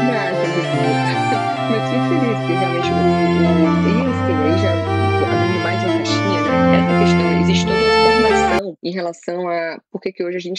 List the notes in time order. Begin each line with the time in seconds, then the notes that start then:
Already playing: C#3 G4 A4 E5
0.14 G4 A4
0.33 D3 F4 A4 C5
0.44 D5
0.64 E5
0.73 C3 F4 A4 F5
0.84 G5
1.05 A5
1.14 A#2 D4 G4 G5
1.35 F5
1.56 C3 C4 G4 E5
2.41 G4 G5
2.82 F2 F4 F5
3.03 A4
3.24 F2
3.44 E4 A4 E5
3.64 F2 D4 D5
3.85 A4
4.05 G2 C4 A#4 C5
4.26 A#4
4.46 G2 E4 E5
4.66 A#4
4.87 G2 G4 G5
5.06 A#4
5.27 A2 F4 F5
5.46 A4
5.67 A2
5.87 E4 A4 E5
6.07 A2 D4 D5
6.28 A4
6.48 F2 C4 A4 C5
6.69 A4
6.88 F2 F4 F5
7.08 A4
7.28 F2
7.48 A4
7.68 D2 A4 D5 A5
7.89 F5
8.09 D5
8.30 G4 F5 G5
8.50 F4 D5 F5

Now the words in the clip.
Ah, coisa boa. Mas fico feliz, porque realmente o, o. E assim, aí já abrindo mais uma caixinha, né? Essa questão, existe toda uma formação em relação a por que, que hoje a gente